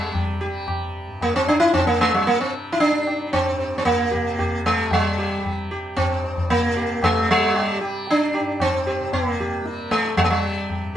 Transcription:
Already playing: tanpura G2 C3 G3, sitar G3
0.14 tabla tin, tabla ge
0.41 tanpura G3, sitar G4
0.68 tabla na, tabla ge
1.07 tanpura G2
1.21 sitar A#3, tabla tin, tabla ge
1.36 sitar C4
1.48 sitar D4, tabla na
1.60 sitar E4
1.67 tanpura C3
1.74 sitar C4, tabla na, tabla ge
1.87 sitar A#3
2.01 sitar A3, tabla te
2.14 sitar G3
2.27 tanpura G3, sitar A#3, tabla te
2.41 sitar C4
2.54 tabla te
2.72 sitar E4
2.80 sitar D4, tabla tin
2.90 tanpura G3
3.07 tabla na
3.33 sitar C4, tabla na, tabla ge
3.50 tanpura G2
3.78 sitar C4
3.85 sitar A#3, tabla na, tabla ge
4.11 tanpura C3, sitar G4, tabla ge
4.39 sitar G4, tabla na, tabla ge
4.65 sitar A3, tabla ge
4.75 tanpura G3
4.91 sitar G3, tabla tin, tabla ge
5.18 sitar G4
5.35 tanpura G3
5.45 tabla tin, tabla ge
5.71 sitar G4
5.97 tanpura G2, sitar C4, tabla na, tabla ge
6.24 tabla te
6.37 tabla ge
6.50 sitar A#3, tabla tin, tabla ge
6.58 tanpura C3
6.77 sitar G4
7.03 sitar A3, tabla na, tabla ge
7.18 tanpura G3
7.31 sitar G3
7.54 sitar G4, tabla na
7.79 tanpura G3, sitar G4, tabla na
8.07 sitar D4, tabla tin
8.34 sitar G4, tabla na
8.40 tanpura G2
8.60 sitar C4, tabla na, tabla ge
8.87 sitar G4
8.99 tanpura C3
9.13 sitar A#3, tabla na, tabla ge
9.40 sitar G4, tabla ge
9.61 tanpura G3
9.66 tabla te
9.79 tabla te
9.91 sitar A3, tabla ke
10.05 tabla te
10.17 sitar G3, tabla tin, tabla ge
10.21 tanpura G3, sitar A3
10.30 sitar G3
10.70 tabla tin, tabla ge
10.82 tanpura G2

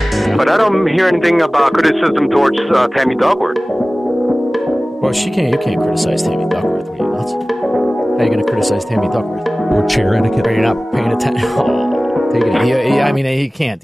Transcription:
Already playing: string section G#4 F#5 B5
0.00 muted clean electric guitar stroke, closed hi-hat
0.11 fingered electric bass G#2, grand piano D#3 A#3 B3 C#4 F#4, open hi-hat, tambourine
0.24 fingered electric bass G#2, muted clean electric guitar stroke, closed hi-hat, tambourine, high conga
0.36 string section B3 D#4 C#5 A#5, clean electric guitar D#4 A#4 B4 C#5
0.61 cross-stick
0.73 grand piano B3 C#4 D#4 F#4 A#4, clean electric guitar D#4 A#4 B4 C#5
0.98 muted clean electric guitar stroke
1.09 grand piano G#3 D#4 E4 F#4 B4, clean electric guitar E4 F#4 G#4 D#5, string section E4 G#4 D#5 F#5
1.23 grand piano G#3 D#4 E4 F#4 G#4
1.59 muted clean electric guitar stroke, cross-stick
1.71 grand piano G#3 D#4 E4 F#4 D#5, muted clean electric guitar stroke
1.83 grand piano G#3 D#4 E4 F#4 D#5, clean electric guitar E4 F#4 G#4 D#5
2.08 grand piano G#3 C#4 E4 F#4 A#4
2.32 clean electric guitar E4 F#4 A#4, string section A#4
2.58 cross-stick
2.70 grand piano G#3 C#4 E4 F#4 A#4, clean electric guitar E4 F#4 A#4
2.94 muted clean electric guitar stroke
3.06 grand piano G#3 B3 D#4 F#4 A#4, clean electric guitar B3 F#4 G#4, string section B3 F#4 G#5
3.19 grand piano G#3 B3 D#4 F#4 G#4
3.56 muted clean electric guitar stroke, cross-stick
3.68 grand piano G#3 B3 D#4 F#4 C#5, muted clean electric guitar stroke
3.80 grand piano G#3 B3 D#4 F#4 C#5, clean electric guitar B3 F#4 G#4
4.04 grand piano B3 C#4 D#4 F#4 A#4
4.29 clean electric guitar B3 C#4 D#4 A#4, string section D#4 C#5 A#5
4.54 cross-stick
4.67 clean electric guitar B3 C#4 D#4 A#4, grand piano B3 C#4 D#4 F#4 A#4
4.91 muted clean electric guitar stroke
5.03 string section E3 G#4 D#5 F#5, clean electric guitar G#3 D#4 E4 F#4, grand piano G#3 D#4 E4 F#4 B4
5.16 grand piano G#3 D#4 E4 F#4 G#4
5.52 muted clean electric guitar stroke, cross-stick
5.65 grand piano G#3 D#4 E4 F#4 D#5, muted clean electric guitar stroke
5.77 clean electric guitar G#3 D#4 E4 F#4, grand piano G#3 D#4 E4 F#4 D#5
6.02 grand piano G#3 C#4 E4 F#4 A#4
6.26 clean electric guitar A#3 E4 F#4, string section A#4
6.51 cross-stick
6.63 grand piano G#3 C#4 E4 F#4 A#4, clean electric guitar A#3 E4 F#4
6.88 muted clean electric guitar stroke
7.00 grand piano G#3 B3 D#4 F#4 A#4, clean electric guitar B3 F#4 G#4, string section B3 F#4 G#5
7.13 grand piano G#3 B3 D#4 F#4 G#4
7.49 muted clean electric guitar stroke, cross-stick
7.62 grand piano G#3 B3 D#4 F#4 C#5, muted clean electric guitar stroke
7.74 grand piano G#3 B3 D#4 F#4 C#5, clean electric guitar B3 F#4 G#4
7.98 grand piano B3 C#4 D#4 F#4 A#4
8.23 clean electric guitar B3 C#4 D#4 A#4, string section D#4 C#5 A#5
8.48 cross-stick
8.60 clean electric guitar B3 C#4 D#4 A#4, grand piano B3 C#4 D#4 F#4 A#4
8.85 muted clean electric guitar stroke
8.96 string section E3 G#4 D#5 F#5, clean electric guitar G#3 D#4 E4 F#4, grand piano G#3 D#4 E4 F#4 B4
9.09 grand piano G#3 D#4 E4 F#4 G#4
9.46 muted clean electric guitar stroke, cross-stick
9.58 grand piano G#3 D#4 E4 F#4 D#5, muted clean electric guitar stroke
9.70 clean electric guitar G#3 D#4 E4 G#4, grand piano G#3 D#4 E4 F#4 D#5
9.95 grand piano G#3 C#4 E4 F#4 A#4
10.19 clean electric guitar A#3 E4 F#4, string section E4 A#4
10.45 cross-stick
10.57 grand piano G#3 C#4 E4 F#4 A#4, clean electric guitar A#3 E4 F#4
10.81 muted clean electric guitar stroke
10.93 grand piano G#3 B3 D#4 F#4 A#4, clean electric guitar B3 F#4 G#4, string section B3 F#4 G#5
11.06 grand piano G#3 B3 D#4 F#4 G#4
11.42 muted clean electric guitar stroke, cross-stick
11.55 grand piano G#3 B3 D#4 F#4 C#5, muted clean electric guitar stroke
11.67 grand piano G#3 B3 D#4 F#4 C#5, clean electric guitar B3 F#4 G#4
11.91 grand piano B3 C#4 D#4 F#4 A#4
12.16 clean electric guitar B3 C#4 D#4 A#4, string section D#4 C#5 A#5
12.41 cross-stick
12.53 clean electric guitar B3 C#4 D#4 A#4, grand piano B3 C#4 D#4 F#4 A#4
12.78 muted clean electric guitar stroke
12.90 string section E3 G#4 D#5 F#5, clean electric guitar G#3 D#4 E4 F#4, grand piano G#3 D#4 E4 F#4 B4
13.03 grand piano G#3 D#4 E4 F#4 G#4

